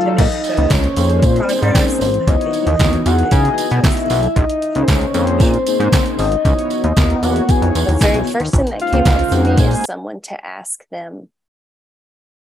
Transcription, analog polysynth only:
Already playing: F#3 D#4 F4 A4
0.57 A#3 C#4 D#4 G#4 C5
0.97 A#3 C#4 D#4 G#4 C5
1.49 A#3 C#4 D#4 G#4 C5
2.27 B3 D#4 E4 F#4 C#5
2.80 B3 D#4 E4 F#4 C#5
3.05 B3 D#4 E4 F#4 G#4
3.32 B3 D#4 E4 F#4 D#5
4.75 A#3 C#4 D#4 G#4 C5
5.14 A#3 C#4 D#4 G#4 C5
5.67 A#3 C#4 D#4 G#4 C5
6.45 B3 D#4 E4 F#4 C#5
6.97 B3 D#4 E4 F#4 A#4
7.23 B3 D#4 E4 F#4 C#5
7.49 B3 D#4 E4 F#4 B4
7.56 C#5
8.92 A#3 C#4 D#4 G#4 C5
9.31 A#3 C#4 D#4 G#4 C5

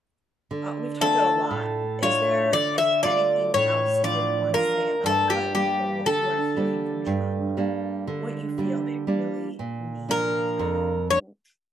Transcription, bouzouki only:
1.01 A4
2.03 C#5
2.53 D5
2.78 E5
3.03 D5
3.54 C#5
4.04 D5
4.54 A#4
5.06 A4
5.30 G4
5.55 G4
6.06 A4
10.11 A#4
11.11 C#5

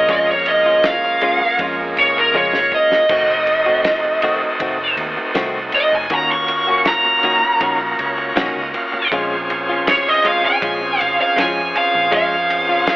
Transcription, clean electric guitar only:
0.09 G#3 C#4 F4
0.47 muted clean electric guitar stroke
0.66 C#4 F4
0.85 muted clean electric guitar stroke
1.05 muted clean electric guitar stroke
1.22 G#3 C#4 F4
1.42 muted clean electric guitar stroke
1.60 G#3 C#4 F4
1.79 muted clean electric guitar stroke
2.16 muted clean electric guitar stroke
2.35 G#3 C#4 F4
2.72 muted clean electric guitar stroke
2.91 muted clean electric guitar stroke
3.10 D#3 A3 C4 F#4
3.48 muted clean electric guitar stroke
3.66 A3 C4 F#4
3.85 muted clean electric guitar stroke
4.05 muted clean electric guitar stroke
4.23 D#3 A3 C4 F#4
4.42 muted clean electric guitar stroke
4.60 D#3 A3 C4 F#4
4.79 muted clean electric guitar stroke
5.17 muted clean electric guitar stroke
5.35 D#3 A3 C4 F#4
5.73 muted clean electric guitar stroke
5.92 muted clean electric guitar stroke
6.10 D#3 A#3 C#4 F#4
6.49 muted clean electric guitar stroke
6.67 A#3 C#4 F#4
6.86 muted clean electric guitar stroke
7.05 muted clean electric guitar stroke
7.23 D#3 A#3 C#4 F#4
7.43 muted clean electric guitar stroke
7.61 D#3 A#3 C#4 F#4
7.80 muted clean electric guitar stroke
8.18 muted clean electric guitar stroke
8.36 D#3 A#3 C#4 F#4
8.74 muted clean electric guitar stroke
8.93 muted clean electric guitar stroke
9.12 G#3 C#4 F4
9.50 muted clean electric guitar stroke
9.69 C#4 F4
10.07 muted clean electric guitar stroke
10.24 G#3 C#4 F4
10.44 muted clean electric guitar stroke
10.62 G#3 C#4 F4
10.81 muted clean electric guitar stroke
11.19 muted clean electric guitar stroke
11.36 G#3 C#4 F4
11.75 muted clean electric guitar stroke
11.94 muted clean electric guitar stroke
12.12 G#3 C#4 F4
12.50 muted clean electric guitar stroke
12.69 C#4 F4

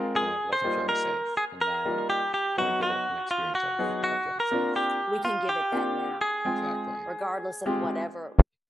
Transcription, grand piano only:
Already playing: G#3 C4 F4 A#4
0.64 G3 A#3 D#4 F4
1.85 G3 A#3 D#4 F4
2.58 F#3 B3 D#4 F#4
3.79 F#3 B3 D#4 G#4
4.51 A#3 C4 D4 F4
5.72 A#3 C4 D4 F4
6.45 G#3 C4 F4 G5
7.66 G#3 C4 F4 G4
8.39 F#3 A#3 C#4 F4

